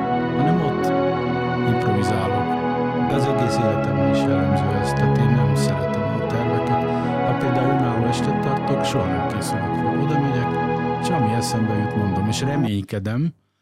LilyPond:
<<
  \new Staff \with { instrumentName = "Violin section" } { \time 4/4 \key e \major \tempo 4 = 76 fis''1 | e''4 e''8 fis''8 gis''4 e''4 | e''4 fis''4 gis''4 e''8 fis''8 | gis''2.~ gis''8. r16 | }
  \new Staff \with { instrumentName = "Violin section" } { \time 4/4 \key e \major fis'2. gis'4~ | gis'4 gis'4 b'8 b'4. | gis'8 gis'8 b'8 fis'8 gis'2 | gis'2.~ gis'8. r16 | }
  \new Staff \with { instrumentName = "Harp" } { \time 4/4 \key e \major <e b e' fis' gis'>1 | <cis b e' gis'>1 | <e b fis' gis'>1 | <e b e' gis'>1 | }
  \new Staff \with { instrumentName = "Viola section" } { \time 4/4 \key e \major b8 gis8 cis'8 b8 b2 | cis'4 cis'4 gis4 gis8 a8 | b4 cis'4 b8 gis8 cis'4 | b2.~ b8. r16 | }
  \new Staff \with { instrumentName = "Cello section" } { \clef bass \time 4/4 \key e \major e,1 | cis,1 | e,1~ | e,2.~ e,8. r16 | }
  \new Staff \with { instrumentName = "Double bass section" } { \clef bass \time 4/4 \key e \major e,,1 | cis,1 | e,,1~ | e,,2.~ e,,8. r16 | }
>>